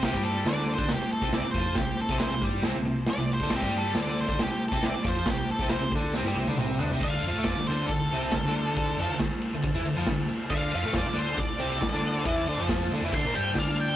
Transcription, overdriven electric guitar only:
\new Staff \with { instrumentName = "Overdriven electric guitar" } { \clef bass \time 4/4 \key d \minor \tempo 4 = 138 <c c'>16 <g g'>8. <d d'>8. <d d'>16 c16 r8 <c c'>8 r16 <f f'>8 | c8 r16 <c c'>8 c16 <g g'>8 <c c'>16 c16 c8 r16 c8 <d d'>16 | <c c'>16 <g g'>8. <d d'>8. <d d'>16 c16 r8 <c c'>8 r16 <f f'>8 | c8 r16 <c c'>8 c16 <d d'>8 <c c'>16 <g g'>16 <c c'>16 <d d'>16 <c c'>8 <d d'>16 <c c'>16 |
<d d'>8 <f f'>16 <a a'>16 <f f'>16 d16 <d d'>8 d8 <c c'>8 d16 <d d'>8.~ | <d d'>8 <f f'>16 d8 r8 d16 d16 <e e'>16 d16 <f f'>16 d8 r8 | <d d'>8 <f f'>16 <a a'>16 <f f'>16 d16 <d d'>8 d8 <c c'>8 d16 <d d'>8. | <e e'>8 <d d'>16 <f f'>8. <d d'>16 <e e'>16 <d d'>16 <bes bes'>16 <g g'>8 <d' d''>4 | }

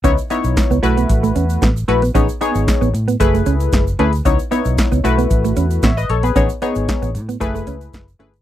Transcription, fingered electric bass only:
\new Staff \with { instrumentName = "Fingered electric bass" } { \clef bass \time 4/4 \key fis \dorian \tempo 4 = 114 cis,16 r8 b,,16 r16 cis,16 b,,8 a,,8 e,8 a,,8 ais,,8 | a,,16 r8 gis,,16 r16 a,,16 a,8 fis,,8 cis,8 fis,,8 d,8 | cis,16 r8 b,,16 r16 cis,16 b,,8 a,,8 e,8 a,,8 ais,,8 | a,,16 r8 gis,,16 r16 a,,16 a,8 fis,,8 cis,8 fis,,8 g,,8 | }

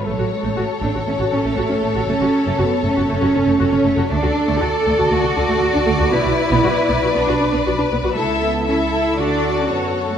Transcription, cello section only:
\new Staff \with { instrumentName = "Cello section" } { \time 4/4 \key fis \minor \tempo 4 = 118 fis8 gis8 a8 d'8 cis'8 cis'8 a4 | cis'4 b8 cis'8 cis'4 cis'4 | \key d \lydian d'4 a'4 fis'2 | e'2 d'4 r4 |
a8 b8 cis'8 e'8 d'8. cis'16 b8. a16 | }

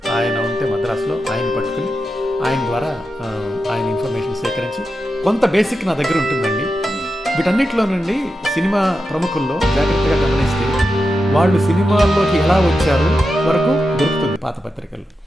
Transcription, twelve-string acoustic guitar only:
\new Staff \with { instrumentName = "Twelve-string acoustic guitar" } { \time 6/8 \key g \minor \tempo 4. = 50 <g, d g bes d' g'>8 <g bes d' g'>8 <g bes d' g'>8 <g, d g bes d' g'>8 <g bes d' g'>8 <g bes d' g'>8 | <ees g bes ees' g'>8 <bes ees' g'>8 <g bes ees' g'>8 <ees g bes ees' g'>8 <g bes ees' g'>8 <bes ees' g'>8 | <c g c' e' g'>8 <c' e' g'>8 <g c' e' g'>8 <c g c' e' g'>8 <g c' e' g'>8 <c' e' g'>8 | <d f c' d' bes'>8 <c' d' bes'>8 <f c' d' bes'>8 <d f c' d' bes'>8 <f c' d' bes'>8 <c' d' bes'>8 |
<g, d g bes d' g'>4 <g bes d' g'>8 <g, d g bes d' g'>4 <g bes d' g'>8 | <ees g bes ees' g'>4 <g bes ees' g'>8 <ees g bes ees' g'>4 <bes ees' g'>8 | }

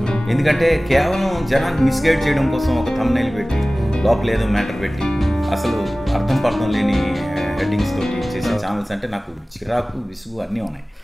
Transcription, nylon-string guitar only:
\new Staff \with { instrumentName = "Nylon-string guitar" } { \time 4/4 \key ees \major \tempo 4 = 140 << { <aes des' ees'>4 <aes des' ees'>4 <g des' f'>8 <g des' f'>4 <c' g' bes'>8~ | <c' g' bes'>4 <c' g' bes'>4 r8 <c' g' bes'>4. | <f ces' ees'>4 <f ces' ees'>4 r8 <f ces' ees'>4 <g d' f'>8~ | <g d' f'>4 <g d' f'>4 r8 <g d' f'>4. |
<aes c' f'>8 r8 <aes c' f'>8 r8 <f b dis'>8 <f b dis'>4 <f ais dis'>8 | } \\ { bes,2 ees2 | aes2 ees2 | des2 aes,2 | ees2 bes,2 |
d2 g,2 | } >> }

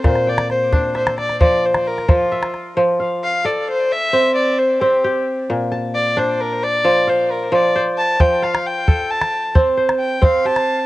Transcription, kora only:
<<
  \new Staff \with { instrumentName = "Kora" } { \time 12/8 \key f \major \tempo 4. = 88 bes'8 g''4. e''4. r4. e''4~ | e''8 f''4. r2. g'4~ | g'8 a''4. r4. f''4. c''4~ | c''8 f''4. r4. c''4. g'4 | }
  \new Staff \with { instrumentName = "Kora" } { \clef bass \time 12/8 \key f \major bes,4 r8 d'4 r8 f4 r8 f4 r8 | f4 r8 a'4 r8 c'4 r8 c'4 r8 | bes,4 r8 d'4 r8 f4 r8 f4 r8 | f4 r8 a'4 r8 c'4 r8 c'4 r8 | }
>>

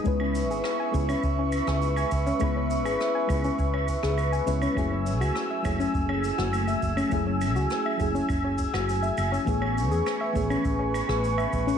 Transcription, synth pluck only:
\new Staff \with { instrumentName = "Synth pluck" } { \time 4/4 \key cis \minor \tempo 4 = 102 r16 cis'16 r16 gis'16 r16 gis''16 r16 cis'16 r16 cis'16 r16 gis'16 r16 gis''16 r16 cis'16 | r16 cis'16 r16 gis'16 r16 gis''16 r16 cis'16 r16 cis'16 r16 gis'16 r16 gis''16 r16 cis'16 | r16 cis'16 r16 fis'16 r16 e''16 r16 cis'16 r16 cis'16 r16 fis'16 r16 e''16 r16 cis'16 | r16 cis'16 r16 fis'16 r16 e''16 r16 cis'16 r16 cis'16 r16 fis'16 r16 e''16 r16 cis'16 |
r16 cis'16 r16 gis'16 r16 e''16 r16 cis'16 r16 cis'16 r16 gis'16 r16 e''16 r16 cis'16 | }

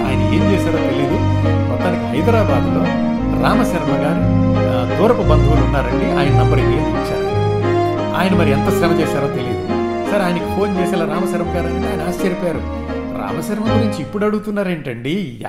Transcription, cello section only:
\new Staff \with { instrumentName = "Cello section" } { \clef bass \time 3/4 \key aes \major \tempo 4 = 171 g4 c'2~ | c'4 bes2 | g4 f4 ees4 | ees2 f4~ |
f2 ees4 | des4 g4 f4 | ees2. | f4 ees4 aes4~ |
aes2 f4 | ees4 bes2 | aes4 aes2 | c'4 bes4 g4 |
bes2 g8 r8 | aes,8 r2 r8 | }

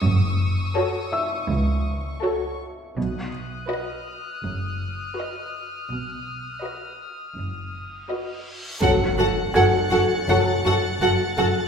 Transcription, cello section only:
\new Staff \with { instrumentName = "Cello section" } { \clef bass \time 4/4 \key fis \dorian \tempo 4 = 82 fis,4 r4 cis,4 r4 | b,4 r4 fis,4 r4 | b,4 r4 fis,4 r4 | fis,8 fis,8 fis,8 fis,8 fis,8 fis,8 fis,8 fis,8 | }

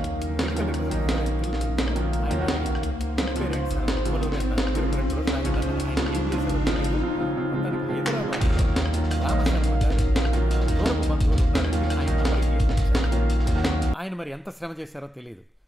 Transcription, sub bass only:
\new Staff \with { instrumentName = "Sub bass" } { \clef bass \time 4/4 \key ees \dorian \tempo 4 = 172 ees,2~ ees,8 bes,,4.~ | bes,,2~ bes,,8 ees,4 bes,,8 | des,2~ des,8 aes,,4.~ | aes,,2~ aes,,8 des,4 aes,,8 |
des,2~ des,8 aes,,4. | r1 | ees,2~ ees,8 bes,,4.~ | bes,,2~ bes,,8 ees,4 bes,,8 |
ees,2~ ees,8 bes,,4.~ | bes,,2~ bes,,8 ees,4 bes,,8 | }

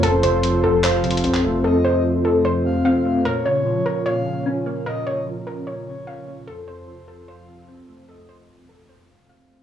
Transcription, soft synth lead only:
\new Staff \with { instrumentName = "Soft synth lead" } { \time 4/4 \key f \phrygian \tempo 4 = 149 c''2 f''4 r4 | ees''4 r4. f''4. | des''2 f''4 r4 | ees''4 r4. des''4. |
c''2 f''4 r4 | ees''4 r4. f''4. | }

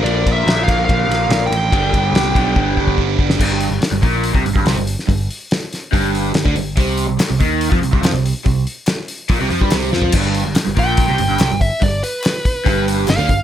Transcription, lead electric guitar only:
\new Staff \with { instrumentName = "Lead electric guitar" } { \time 4/4 \key c \major \tempo 4 = 143 d''8. e''8. f''8 f''4. g''8~ | g''2. r4 | r1 | r1 |
r1 | r1 | r4. g''2 e''8 | d''8 b'2 r8 f''4 | }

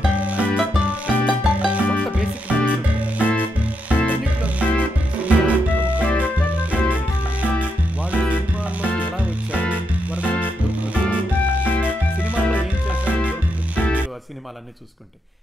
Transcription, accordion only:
\new Staff \with { instrumentName = "Accordion" } { \time 4/4 \key c \major \tempo 4 = 170 g'4 r8 e'8 d'4 g'8 g'8 | d''8 g'2 r4. | r1 | r1 |
e''4 d''8 c''8 d''8 c''8 c''8 a'8 | g'2 r2 | r1 | r1 |
g''4. e''8 g''8 e''8 e''8 d''8 | c''2 r2 | }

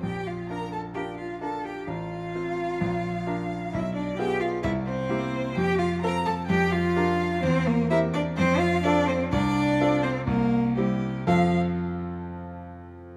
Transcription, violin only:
\new Staff \with { instrumentName = "Violin" } { \time 4/4 \key f \major \tempo 4 = 128 g''8 f''8 bes''8 a''8 g''8 f''8 a''8 g''8 | f''1 | e''8 d''8 g''8 f''8 e''8 c''4. | g''8 f''8 bes''8 a''8 g''8 f''4. |
c''8 bes'8 e''8 d''8 c''8 f''8 d''8 c''8 | d''4. c''8 bes'4 g'4 | f''8 r2. r8 | }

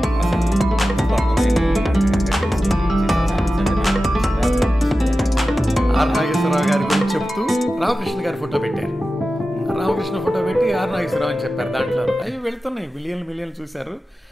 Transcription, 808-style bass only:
\new Staff \with { instrumentName = "808-style bass" } { \clef bass \time 4/4 \key e \phrygian \tempo 4 = 157 a,,8. a,,8. a,,4 a,,8 a,,8 a,,8 | e,,8. b,,8. e,,8 e,8 e,,8 e,,4 | e,,8. e,,8 f,,16 e,,4 e,,8 e,,8 e,,8 | a,,8. a,,8. a,,4 a,8 a,,4 |
r1 | r1 | r1 | r1 | }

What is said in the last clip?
అసలు అర్థం పర్థం లేని హెడ్డింగ్స్ తోటి చేసే ఛానల్స్ అంటే నాకు చిరాకు విసుగు అన్నీ ఉన్నాయి. ఆర్ నాగేశ్వరరావు గారి గురించి చెప్తూ రామకృష్ణ గారి ఫోటో పెట్టారు. రామకృష్ణ ఫోటో పెట్టి ఆర్ నాగేశ్వరరావు అని చెప్పారు దాంట్లోనూ. అవి వెళ్తున్నాయి మిలియన్లు మిలియన్లు చూశారు.